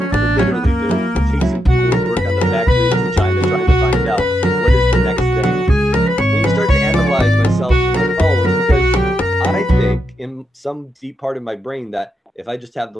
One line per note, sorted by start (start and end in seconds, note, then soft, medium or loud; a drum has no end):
0.00 0.13 C#4 medium
0.00 0.11 C#5 medium
0.00 davul high soft
0.11 0.43 A1 loud
0.11 0.39 D4 loud
0.11 0.38 D5 medium
0.11 davul high medium
0.37 0.54 F#3 medium
0.37 0.54 A3 medium
0.37 0.53 C#4 medium
0.37 0.54 D4 medium
0.37 0.55 F#4 medium
0.37 0.52 C#5 medium
0.37 davul high medium
0.51 0.65 B3 medium
0.51 0.64 B4 medium
0.63 0.95 F#2 loud
0.63 1.40 A#3 loud
0.63 1.40 A#4 medium
0.63 davul low medium
0.80 davul high soft
0.89 1.05 F#3 medium
0.89 1.05 A#3 medium
0.89 1.05 C#4 medium
0.89 1.05 E4 medium
0.89 davul high medium
1.15 1.45 C#2 loud
1.15 davul high medium
1.30 davul high soft
1.40 1.56 F#3 medium
1.40 1.56 A#3 medium
1.40 1.56 C#4 medium
1.40 1.57 E4 medium
1.40 davul high medium
1.55 davul high soft
1.65 1.96 B1 loud
1.65 1.95 F#4 loud
1.65 1.90 F#5 medium
1.65 davul low medium
1.91 2.06 D3 medium
1.91 2.06 F#3 medium
1.91 2.07 B3 medium
1.91 2.07 D4 medium
1.91 2.07 F#4 medium
1.91 2.05 A#4 medium
1.91 2.03 A#5 medium
1.91 davul high medium
2.04 2.20 A#4 medium
2.04 2.15 A#5 medium
2.04 davul high soft
2.16 2.47 F#2 loud
2.16 2.45 B4 loud
2.16 2.41 B5 medium
2.16 davul high medium
2.30 davul high soft
2.40 2.56 D3 medium
2.40 2.56 F#3 medium
2.40 2.57 B3 medium
2.40 2.57 D4 medium
2.40 2.57 F#4 medium
2.40 2.69 A#4 loud
2.40 2.67 A#5 medium
2.40 davul high medium
2.67 2.98 B1 loud
2.67 2.95 B4 loud
2.67 2.92 B5 medium
2.67 davul low medium
2.90 3.07 D3 medium
2.90 3.07 F#3 medium
2.90 3.07 B3 medium
2.90 3.07 D4 medium
2.90 3.08 F#4 medium
2.90 3.20 A#4 medium
2.90 3.17 A#5 medium
2.90 davul high medium
3.06 davul high soft
3.16 3.47 F#2 loud
3.16 3.43 F#4 loud
3.16 3.42 F#5 medium
3.16 davul high medium
3.32 davul high soft
3.40 3.57 D3 medium
3.40 3.57 F#3 medium
3.40 3.57 B3 medium
3.40 3.58 D4 medium
3.40 3.58 F#4 medium
3.40 3.67 F#4 medium
3.40 3.66 F#5 medium
3.40 davul high medium
3.67 3.98 B1 loud
3.67 3.95 F#4 loud
3.67 3.91 F#5 loud
3.67 davul low loud
3.92 4.08 D3 medium
3.92 4.08 F#3 medium
3.92 4.08 B3 medium
3.92 4.09 D4 medium
3.92 4.09 F#4 medium
3.92 4.06 A#4 loud
3.92 4.04 A#5 medium
3.92 davul high medium
4.06 4.18 A#4 medium
4.06 4.17 A#5 medium
4.06 davul high soft
4.18 4.48 F#2 loud
4.18 4.45 B4 loud
4.18 4.42 B5 medium
4.18 davul high medium
4.31 davul high soft
4.43 4.58 D3 medium
4.43 4.59 F#3 medium
4.43 4.59 B3 medium
4.43 4.59 D4 medium
4.43 4.59 F#4 medium
4.43 4.68 A#4 loud
4.43 4.69 A#5 medium
4.43 davul high medium
4.67 4.98 B1 loud
4.67 4.92 B4 loud
4.67 4.93 B5 loud
4.67 davul low medium
4.93 5.09 D3 medium
4.93 5.09 F#3 medium
4.93 5.09 B3 medium
4.93 5.09 D4 medium
4.93 5.10 F#4 medium
4.93 5.18 A#4 loud
4.93 5.17 A#5 medium
4.93 davul high medium
5.17 5.49 B1 loud
5.17 5.43 F#4 loud
5.17 5.41 F#5 medium
5.17 davul high medium
5.33 davul high soft
5.43 5.59 D3 medium
5.43 5.59 F#3 medium
5.43 5.59 B3 medium
5.43 5.60 D4 medium
5.43 5.71 F#4 loud
5.43 5.60 F#4 medium
5.43 5.67 F#5 medium
5.43 davul high medium
5.68 5.98 C#2 loud
5.68 5.95 G#4 loud
5.68 5.94 G#5 loud
5.68 davul low medium
5.93 6.09 C#3 medium
5.93 6.10 F3 medium
5.93 6.10 G#3 medium
5.93 6.10 C#4 medium
5.93 6.10 F4 medium
5.93 6.08 A#4 loud
5.93 6.07 A#5 medium
5.93 davul high medium
6.06 6.19 B4 loud
6.06 6.20 B5 medium
6.06 davul high soft
6.18 6.49 G#1 loud
6.18 6.46 C#5 loud
6.18 6.45 C#6 medium
6.18 davul high medium
6.33 davul high soft
6.43 6.59 C#3 medium
6.43 6.59 F3 medium
6.43 6.60 G#3 medium
6.43 6.60 C#4 medium
6.43 6.60 F4 medium
6.43 6.56 B4 loud
6.43 6.57 B5 medium
6.43 davul high medium
6.56 6.68 B4 medium
6.56 6.69 B5 medium
6.68 6.99 C#2 loud
6.68 6.96 C#5 loud
6.68 6.93 C#6 loud
6.68 davul low medium
6.93 7.09 C#3 medium
6.93 7.10 F3 medium
6.93 7.10 G#3 medium
6.93 7.10 C#4 medium
6.93 7.10 F4 medium
6.93 7.08 D5 loud
6.93 7.08 D6 loud
6.93 davul high medium
7.07 7.19 C#5 loud
7.07 7.20 C#6 medium
7.07 davul high soft
7.19 7.49 G#1 loud
7.19 7.44 D5 loud
7.19 7.43 D6 medium
7.19 davul high medium
7.33 davul high soft
7.44 7.60 C#3 medium
7.44 7.60 F3 medium
7.44 7.60 G#3 medium
7.44 7.60 C#4 medium
7.44 7.61 F4 medium
7.44 davul high medium
7.69 7.99 B1 loud
7.69 7.98 F#4 loud
7.69 7.94 F#5 medium
7.69 davul low medium
7.94 8.10 D3 medium
7.94 8.10 F#3 medium
7.94 8.10 B3 medium
7.94 8.10 D4 medium
7.94 8.11 F#4 medium
7.94 8.08 A#4 loud
7.94 8.06 A#5 medium
7.94 davul high medium
8.07 8.22 A#4 loud
8.07 8.19 A#5 medium
8.07 davul high soft
8.20 8.50 F#2 loud
8.20 8.47 B4 loud
8.20 8.45 B5 loud
8.20 davul high medium
8.33 davul high soft
8.43 8.59 D3 medium
8.43 8.60 F#3 medium
8.43 8.60 B3 medium
8.43 8.60 D4 medium
8.43 8.60 F#4 medium
8.43 8.73 A#4 loud
8.43 8.71 A#5 medium
8.69 9.00 B1 loud
8.69 8.96 F#4 loud
8.69 8.95 F#5 loud
8.69 davul low medium
8.82 davul high soft
8.94 9.10 D3 medium
8.94 9.10 F#3 medium
8.94 9.10 B3 medium
8.94 9.10 D4 medium
8.94 9.11 F#4 medium
8.94 9.21 G4 loud
8.94 9.20 G5 medium
8.94 davul high medium
9.07 davul high soft
9.19 9.49 F#2 loud
9.19 9.47 A#4 loud
9.19 9.45 A#5 medium
9.19 davul high medium
9.33 davul high soft
9.44 9.60 D3 medium
9.44 9.60 F#3 medium
9.44 9.60 B3 medium
9.44 9.60 D4 medium
9.44 9.60 F#4 medium
9.44 9.69 B4 medium
9.44 9.70 B5 medium
9.44 davul high medium
9.58 davul high soft
9.68 9.92 B1 loud
9.68 9.92 F#3 medium
9.68 9.92 B3 medium
9.68 9.92 D4 medium
9.68 9.92 F#4 medium
9.68 9.92 B4 medium
9.68 davul low medium